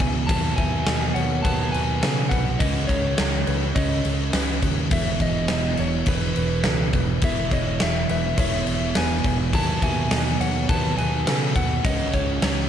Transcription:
Already playing: overdriven electric guitar E2 B2 E3, felt piano B4, electric slide guitar G#5
0.00 fingered electric bass C#2, kick, crash
0.27 fingered electric bass D#2, overdriven electric guitar B2 F#3 B3, electric slide guitar A5, kick, crash
0.56 fingered electric bass D#2, felt piano E5, electric slide guitar G#5, kick, crash
0.86 fingered electric bass D#2, felt piano D#5, snare, crash
1.14 fingered electric bass D#2, felt piano C#5, electric slide guitar F#5, crash
1.42 fingered electric bass D#2, overdriven electric guitar B2 F#3, felt piano B4, electric slide guitar A5, kick, crash
1.47 overdriven electric guitar B3
1.72 fingered electric bass D#2, felt piano B4, electric slide guitar G#5, crash
2.01 fingered electric bass C#3, felt piano A4, snare, crash
2.29 fingered electric bass C2, felt piano B4, electric slide guitar F#5, kick, crash
2.59 fingered electric bass C#2, overdriven electric guitar C#3 G#3 C#4, electric slide guitar D#5, kick, crash
2.87 fingered electric bass C#2, electric slide guitar C#5, felt piano C#5, kick, crash
3.17 fingered electric bass C#2, electric slide guitar C#5, snare, crash
3.47 fingered electric bass C#2, felt piano B4, crash
3.75 fingered electric bass C#2, overdriven electric guitar C#3 G#3 C#4, felt piano C#5, electric slide guitar D#5, kick, crash
4.05 fingered electric bass C#2, crash
4.33 fingered electric bass C#2, felt piano B4, snare, crash
4.63 fingered electric bass D#2, kick, crash
4.90 fingered electric bass E1, overdriven electric guitar E2 B2 E3, electric slide guitar E5, kick, crash
5.20 fingered electric bass E1, electric slide guitar D#5, felt piano E5, kick, crash
5.48 fingered electric bass E1, felt piano D#5, snare, crash
5.77 fingered electric bass E1, electric slide guitar C#5, felt piano C#5, crash
6.06 fingered electric bass E1, overdriven electric guitar E2 B2 E3, felt piano B4, electric slide guitar B4, kick, crash
6.36 fingered electric bass E1, felt piano B4, crash
6.64 fingered electric bass C#2, felt piano A4, snare, crash
6.93 fingered electric bass E1, felt piano B4, kick, crash
7.22 fingered electric bass E1, overdriven electric guitar E2 B2 E3, electric slide guitar E5, kick, crash
7.51 fingered electric bass E1, felt piano C#5, electric slide guitar D#5, kick, crash
7.80 fingered electric bass E1, electric slide guitar E5, snare, crash
8.09 fingered electric bass E1, felt piano B4, electric slide guitar E5, crash
8.37 fingered electric bass E1, overdriven electric guitar E2 B2 E3, felt piano C#5, electric slide guitar E5, kick, crash
8.67 fingered electric bass E1, crash
8.95 fingered electric bass E1, felt piano B4, electric slide guitar G#5, snare, crash
9.24 fingered electric bass E1, kick, crash
9.53 fingered electric bass D#2, overdriven electric guitar B2 F#3 B3, electric slide guitar A5, kick, crash
9.82 fingered electric bass D#2, felt piano E5, electric slide guitar G#5, kick, crash
10.11 fingered electric bass D#2, felt piano D#5, snare, crash
10.40 fingered electric bass D#2, felt piano C#5, electric slide guitar F#5, crash
10.68 fingered electric bass D#2, overdriven electric guitar B2 F#3 B3, felt piano B4, electric slide guitar A5, kick, crash
10.98 fingered electric bass D#2, felt piano B4, electric slide guitar G#5, crash
11.27 fingered electric bass C#3, felt piano A4, snare, crash
11.56 fingered electric bass D#2, felt piano B4, electric slide guitar F#5, kick, crash
11.83 fingered electric bass C#2, overdriven electric guitar C#3 G#3 C#4, electric slide guitar D#5, kick, crash
12.13 fingered electric bass C#2, felt piano C#5, electric slide guitar C#5, kick, crash
12.42 fingered electric bass C#2, electric slide guitar C#5, snare, crash

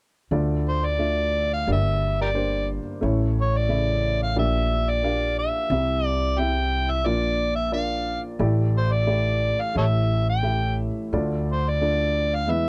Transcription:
0.31 upright bass D2, upright piano D2 D3 A3 D4 F4 D5
0.69 harmonica C5
0.86 harmonica D5
0.99 upright piano A3 D4 F4 E5
1.54 harmonica F5
1.67 upright bass G1, upright piano G1 G2 A#3 D4 G4 D5
1.72 harmonica E5
2.22 harmonica G4 A#4 D5
2.34 upright piano A#3 D4 G4 C5
3.01 upright piano A1 A2 A3 C#4 E4 C#5, upright bass A1
3.41 harmonica C#5
3.57 harmonica D5
3.69 upright piano C#3 A3 E4 E5
4.23 harmonica F5
4.36 upright bass A#1, upright piano A#1 A#2 A#3 D4 G4 D5, harmonica E5
4.89 harmonica D5
5.03 upright piano A#3 D4 G4 F5
5.39 harmonica E5
5.70 upright bass C2, upright piano C2 C3 C4 E4 G4 E5
6.06 harmonica D5
6.38 upright piano C4 E4 G4 E5, harmonica G5
6.91 harmonica E5
7.05 upright bass A#1, upright piano A#1 A#2 A#3 D4 F4 D5, harmonica D5
7.56 harmonica E5
7.72 upright piano A#3 D4 F4 D5, harmonica F5
8.39 upright piano A1 A2 A3 E4 G4 D5, upright bass A1
8.78 harmonica C5
8.92 harmonica D5
9.07 upright piano A3 E4 G4 D5
9.61 harmonica F5
9.74 upright piano A1 A2 A3 E4 G4 C#5, upright bass A1, harmonica A4 C#5 E5
10.29 harmonica G5
10.43 upright piano A3 E4 G4 E5
11.13 upright bass D2, upright piano D2 D3 A3 D4 F4 D5
11.52 harmonica C5
11.69 harmonica D5
11.81 upright piano A3 D4 F4 D5
12.35 harmonica F5
12.47 upright bass E2, upright piano E2 E3 G#3 B3 E4 B4, harmonica E5

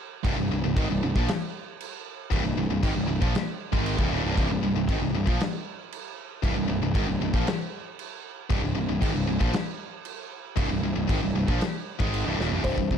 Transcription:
0.25 picked electric bass C1, distorted electric guitar C2 G2, kick, crash
0.37 picked electric bass C1, distorted electric guitar C2 G2
0.51 picked electric bass C1, distorted electric guitar C2 G2
0.64 picked electric bass C1, distorted electric guitar C2 G2
0.76 picked electric bass G#1, distorted electric guitar G#2 D#3, kick, crash
0.90 picked electric bass C1, distorted electric guitar C2 G2
1.03 picked electric bass C1, distorted electric guitar C2 G2
1.15 picked electric bass A#1, distorted electric guitar A#2 F3, kick
1.28 snare, crash
1.81 crash
2.31 picked electric bass C1, distorted electric guitar C2 G2, kick, crash
2.43 picked electric bass C1, distorted electric guitar C2 G2
2.56 picked electric bass C1, distorted electric guitar C2 G2
2.69 picked electric bass C1, distorted electric guitar C2 G2
2.82 picked electric bass G#1, distorted electric guitar G#2 D#3, kick, crash
2.96 picked electric bass C1, distorted electric guitar C2 G2
3.07 picked electric bass C1, distorted electric guitar C2 G2
3.21 picked electric bass A#1, distorted electric guitar A#2 F3, kick
3.35 snare, crash
3.72 picked electric bass G#1, distorted electric guitar G#2 D#3 G#3, kick
3.86 crash
3.98 picked electric bass C1, distorted electric guitar C2 G2, kick
4.11 picked electric bass D#1, distorted electric guitar D#2 A#2
4.23 picked electric bass C1, distorted electric guitar C2 G2
4.36 picked electric bass C1, distorted electric guitar C2 G2, kick, crash
4.49 picked electric bass C1, distorted electric guitar C2 G2
4.62 picked electric bass C1, distorted electric guitar C2 G2
4.74 picked electric bass C1, distorted electric guitar C2 G2
4.89 picked electric bass G#1, distorted electric guitar G#2 D#3, kick, crash
4.99 picked electric bass C1, distorted electric guitar C2 G2
5.12 picked electric bass C1, distorted electric guitar C2 G2
5.25 picked electric bass A#1, distorted electric guitar A#2 F3, kick
5.40 snare, crash
5.92 crash
6.43 picked electric bass C1, distorted electric guitar C2 G2, kick, crash
6.55 picked electric bass C1, distorted electric guitar C2 G2
6.68 picked electric bass C1, distorted electric guitar C2 G2
6.81 picked electric bass C1, distorted electric guitar C2 G2
6.95 picked electric bass G#1, distorted electric guitar G#2 D#3, kick, crash
7.08 picked electric bass C1, distorted electric guitar C2 G2
7.21 picked electric bass C1, distorted electric guitar C2 G2
7.33 picked electric bass A#1, distorted electric guitar A#2 F3, kick
7.47 snare, crash
7.99 crash
8.50 picked electric bass C1, distorted electric guitar C2 G2, kick, crash
8.63 picked electric bass C1, distorted electric guitar C2 G2
8.75 picked electric bass C1, distorted electric guitar C2 G2
8.89 picked electric bass C1, distorted electric guitar C2 G2
9.01 picked electric bass G#1, distorted electric guitar G#2 D#3, kick, crash
9.15 picked electric bass C1, distorted electric guitar C2 G2
9.27 picked electric bass C1, distorted electric guitar C2 G2
9.39 picked electric bass A#1, distorted electric guitar A#2 F3, kick
9.53 snare, crash
10.05 crash
10.56 picked electric bass C1, distorted electric guitar C2 G2, kick, crash
10.70 picked electric bass C1, distorted electric guitar C2 G2
10.83 picked electric bass C1, distorted electric guitar C2 G2
10.96 picked electric bass C1, distorted electric guitar C2 G2
11.08 picked electric bass G#1, distorted electric guitar G#2 D#3, kick, crash
11.22 picked electric bass C1, distorted electric guitar C2 G2
11.35 picked electric bass C1, distorted electric guitar C2 G2
11.48 picked electric bass A#1, distorted electric guitar A#2 F3, kick
11.61 snare, crash
11.99 picked electric bass G#1, distorted electric guitar G#2 D#3 G#3, kick
12.14 crash
12.26 picked electric bass C1, distorted electric guitar C2 G2
12.39 picked electric bass D#1, distorted electric guitar D#2 A#2, snare
12.52 picked electric bass C1, distorted electric guitar C2 G2, floor tom
12.64 picked electric bass C1, distorted electric guitar C2 G2, kalimba C5, kick, open hi-hat
12.78 picked electric bass C1, distorted electric guitar C2 G2, kick
12.91 picked electric bass C1, distorted electric guitar C2 G2, kick

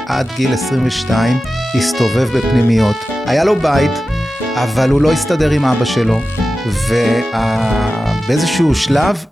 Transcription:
0.11 upright bass F#1, trumpet F#4, high conga, long guiro
0.28 trumpet E4
0.44 nylon-string guitar C#4 F#4 A4, trumpet E4, high conga, short guiro
0.61 trumpet F#4, low conga, short guiro
0.77 upright bass A1, trumpet F#4, high conga, long guiro
0.95 upright bass F#1
1.10 upright bass A1, nylon-string guitar C#4 F#4 A4, trumpet C#5, high conga, low conga, short guiro
1.27 short guiro
1.44 upright bass E1, trumpet E5, high conga, long guiro
1.77 nylon-string guitar B3 E4 G#4, high conga, short guiro
1.93 trumpet C#5, short guiro
2.10 upright bass G#1, high conga, long guiro
2.20 trumpet C#5
2.27 upright bass E1, trumpet B4
2.43 upright bass G#1, nylon-string guitar B3 E4 G#4, high conga, short guiro
2.60 short guiro
2.76 upright bass D2, trumpet A4, high conga, long guiro
3.08 nylon-string guitar D4 F#4 A4, trumpet A4, high conga, short guiro
3.25 trumpet G#4, low conga, short guiro
3.41 upright bass F#2, trumpet F#4, high conga, long guiro
3.58 upright bass D2, trumpet F#4
3.75 upright bass F#2, nylon-string guitar D4 F#4 A4, trumpet A4, high conga, low conga, short guiro
3.92 short guiro
4.08 upright bass A1, trumpet C#5, high conga, long guiro
4.40 nylon-string guitar C#4 E4 A4, trumpet C#5, high conga, short guiro
4.58 short guiro
4.73 upright bass C#2, trumpet C#5, high conga, long guiro
4.89 upright bass A1
5.06 upright bass G#1, nylon-string guitar C#4 E4 A4, trumpet A4, high conga, short guiro
5.24 trumpet A4, short guiro
5.39 upright bass F#1, trumpet F#4, high conga, long guiro
5.56 trumpet A4
5.71 nylon-string guitar C#4 F#4 A4, trumpet A4, high conga, short guiro
5.88 trumpet D5, low conga, short guiro
6.05 upright bass A1, trumpet C#5, high conga, long guiro
6.21 upright bass F#1
6.37 upright bass A1, nylon-string guitar C#4 F#4 A4, trumpet A4, high conga, low conga, short guiro
6.54 trumpet B4, short guiro
6.71 upright bass E1, trumpet C#5, high conga, long guiro
7.04 nylon-string guitar B3 E4 G#4, high conga, short guiro
7.21 short guiro
7.38 upright bass G#1, trumpet C#5, high conga, long guiro
7.54 upright bass E1, trumpet B4
7.70 upright bass G#1, nylon-string guitar B3 E4 G#4, high conga, short guiro
7.87 trumpet A4, short guiro
8.03 upright bass A1, trumpet A4, high conga, long guiro
8.21 trumpet A4
8.36 nylon-string guitar C#4 E4 A4, trumpet B4, high conga, short guiro
8.53 low conga, short guiro
8.69 upright bass C#2, trumpet A4, high conga, long guiro
8.86 upright bass A1
9.02 upright bass C#2, nylon-string guitar C#4 E4 A4, high conga, low conga, short guiro

